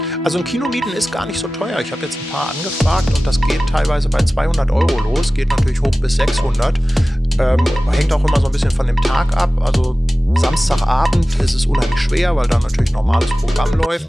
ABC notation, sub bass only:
X:1
M:4/4
L:1/16
Q:"Swing 16ths" 1/4=173
K:Clyd
V:1 name="Sub bass" clef=bass
z16 | z16 | E,,,8- E,,,2 E,,,6- | E,,,2 E,,,4 E,,2 D,,,8 |
E,,,8- E,,,2 E,,,6- | E,,,2 E,,,4 E,,2 D,,,2 B,,, G,,,4- G,,, | E,,,8- E,,,2 E,,,6- | E,,,2 E,,,4 E,,2 D,,,8 |
E,,,8- E,,,2 E,,,6- | E,,,2 E,,,4 E,,2 D,,,8 |]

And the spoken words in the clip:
also ein Kinomieten ist gar nicht so teuer. Ich habe jetzt ein paar angefragt und das geht teilweise bei 200 Euro los, geht natürlich hoch bis 600. Oh. Mhm. Ähm, hängt auch immer so ein bisschen von dem Tag ab. Also Samstagabend mhm. ist es unheimlich schwer, weil da natürlich normales Programm läuft.